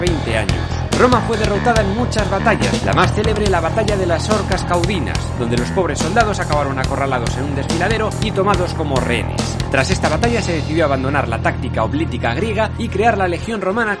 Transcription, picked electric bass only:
X:1
M:4/4
L:1/8
Q:1/4=141
K:Clyd
V:1 name="Picked electric bass" clef=bass
E,,, E,,, E,,, E,,, E,,, A,,, E,,, D,, | E,,, E,,, E,,, D,, B,,, E,,, E,,, A,,, | E,,, E,,, E,,, E,,, E,,, E,,, E,,, E,,, | E,,, E,,, E,, E,,, E,,, E,,, E,,,2 |
E,,, E,,, E,,, E,,, E,,, E,,, E,,, E,,, | E,,, E,,, E,, E,,, E,,, E,,, E,,,2 | E,,,8- | E,,,8 |]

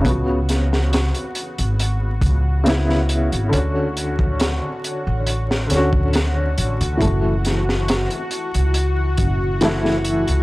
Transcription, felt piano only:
X:1
M:4/4
L:1/8
Q:1/4=69
K:F#m
V:1 name="Felt piano"
[C,B,F]6 [C,B,E]2 | [D,CF]4- [D,CF] [D,CF]3 | [E,A,F]6 [E,A,E]2 |]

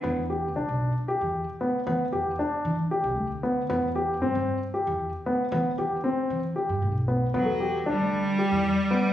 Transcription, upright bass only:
X:1
M:7/8
L:1/16
Q:1/4=115
K:Em
V:1 name="Upright bass" clef=bass
E,,4 B,,, B,,,2 z2 E,,2 z3 | E, z E,,2 z2 E,2 z B,,, D,,4 | E,,4 G,, G,,2 z2 E,,2 z3 | E, z E,,2 z2 E,2 z G,, B,,,4 |
E,,4 D,, D,,2 z2 E,,2 z3 |]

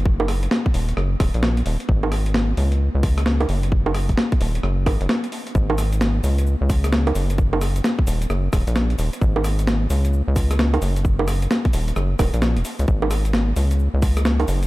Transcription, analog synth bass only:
X:1
M:4/4
L:1/16
Q:"Swing 16ths" 1/4=131
K:D#phr
V:1 name="Analog synth bass" clef=bass
F,,,4 z2 D,,,2 F,,,2 D,,, A,,,3 D,,, z | G,,,6 C,,3 C,,4- C,, F,,,2- | F,,,4 z2 D,,,2 F,,,2 G,,, F,,, z4 | G,,,6 C,,3 C,,4- C,, F,,,2- |
F,,,4 z2 D,,,2 F,,,2 D,,, A,,,3 D,,, z | G,,,6 C,,3 C,,4- C,, F,,,2- | F,,,4 z2 D,,,2 F,,,2 D,,, A,,,2 D,,, z C,, | G,,,6 C,,3 C,,4- C,, F,,,2 |]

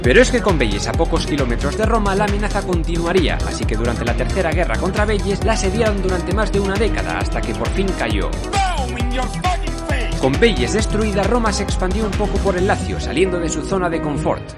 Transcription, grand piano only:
X:1
M:4/4
L:1/8
Q:1/4=134
K:Em
V:1 name="Grand piano"
z8 | z8 | z8 | F3 ^D3 D2 |
E3 ^D2 z3 | G3 E3 F2 | E3 C2 z3 | F3 ^D3 D2 |]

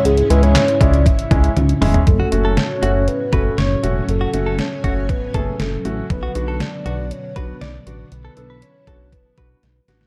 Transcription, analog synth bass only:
X:1
M:4/4
L:1/16
Q:1/4=119
K:F#m
V:1 name="Analog synth bass" clef=bass
C,,2 C,,3 z C,,3 z C,,2 C,,2 E,,,2 | F,,,2 F,,,3 z F,,,3 z F,,,2 F,,,2 E,,,2 | F,,,2 F,,,3 z F,,,3 z F,,,2 F,,,2 A,,,2 | B,,,2 B,,,3 z B,,,3 z B,,,2 B,,,2 A,,,2 |
B,,,2 B,,,3 z B,,,3 z B,,,2 B,,,2 A,,,2 |]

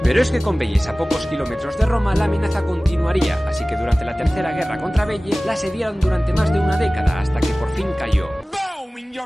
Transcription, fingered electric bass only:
X:1
M:6/8
L:1/8
Q:3/8=57
K:Ebm
V:1 name="Fingered electric bass" clef=bass
E,,4- E,, B,,, | E,,2 D,,4 | E,,4- E,, B,,, | E,,2 =C,,4 |]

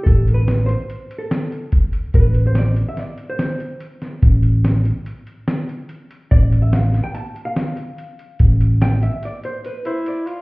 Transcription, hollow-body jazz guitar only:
X:1
M:5/4
L:1/16
Q:1/4=144
K:Am
V:1 name="Hollow-body jazz guitar"
A3 B3 c4- c A4 z4 z | B3 c d3 e d3 c8- c- | c z16 z3 | d3 e f3 g a3 f8- f- |
f z3 g2 e2 d2 c2 B2 c2 d4 |]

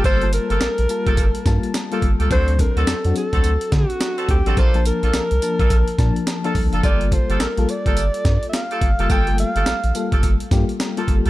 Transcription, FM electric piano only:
X:1
M:4/4
L:1/16
Q:"Swing 16ths" 1/4=106
K:Gm
V:1 name="FM electric piano"
[G,B,FA] [G,B,Fa]4 z [G,B,Fa]3 z [G,B,Fa]3 [G,B,FA]3 | [^F,CDA]2 [F,CDA]3 [F,CD^F]6- [F,CDF] z3 [F,CDA] | z [F,B,Da]4 z [F,B,Da]3 z [F,B,Da]3 [F,B,DA]3 | [G,B,FA]2 [G,B,FA]3 [G,B,FA]6- [G,B,FA] z3 [G,B,FA]- |
[G,B,FA] [G,A,B,FA]4 z [G,B,FA]3 z [G,B,FG]3 [G,B,FA]3 |]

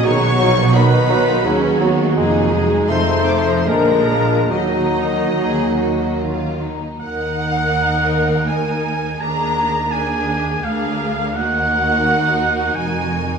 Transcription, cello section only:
X:1
M:3/4
L:1/8
Q:1/4=83
K:Ebm
V:1 name="Cello section" clef=bass
=B,,4 ^D,,2 | F,,2 F,,2 B,,2 | E,4- E, z | E,,6 |
E,,4 =D,,2 | E,,4 F,,2 |]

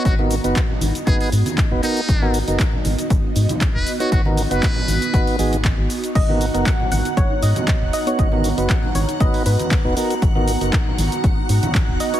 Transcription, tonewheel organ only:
X:1
M:4/4
L:1/16
Q:"Swing 16ths" 1/4=118
K:G#m
V:1 name="Tonewheel organ"
[B,DFc] [B,DFA] z [B,DFB] z4 [B,DFB]2 z3 [B,DFB] [B,DFA] z | z [B,DFA] z [B,DFA] z8 z3 [B,DFc]- | [B,DFc] [B,DFA] z [B,DFB] z4 [B,DFB]2 [B,DFG] z4 z | z [B,DFA] z [B,DFA] z8 z3 [B,DFc]- |
[B,DFc] [B,DFA] z [B,DFB] z4 [B,DFB]2 z3 [B,DFB] [B,DFA] z | z [B,DFA] z [B,DFA] z8 z3 [B,DFc] |]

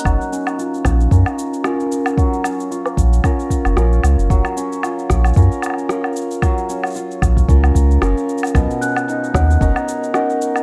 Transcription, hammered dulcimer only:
X:1
M:4/4
L:1/8
Q:"Swing 16ths" 1/4=113
K:F#
V:1 name="Hammered dulcimer"
F, C E2 [CEA]2 [CEA]2 | F, C E2 [CEA]2 [CEA]2 | F, C E2 [CEA]2 [CEA]2 | F, C E2 [CEA]2 [CEA]2 |
B,, C D2 [CDA]2 [CDA]2 |]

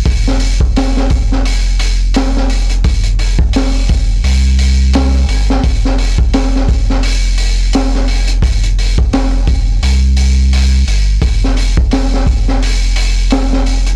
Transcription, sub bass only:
X:1
M:4/4
L:1/8
Q:"Swing 16ths" 1/4=86
K:Cphr
V:1 name="Sub bass" clef=bass
F,,,8- | F,,,2 F,,,2 C,,3 G,,, | F,,,8- | F,,,2 F,,,2 C,,3 G,,, |
F,,,8 |]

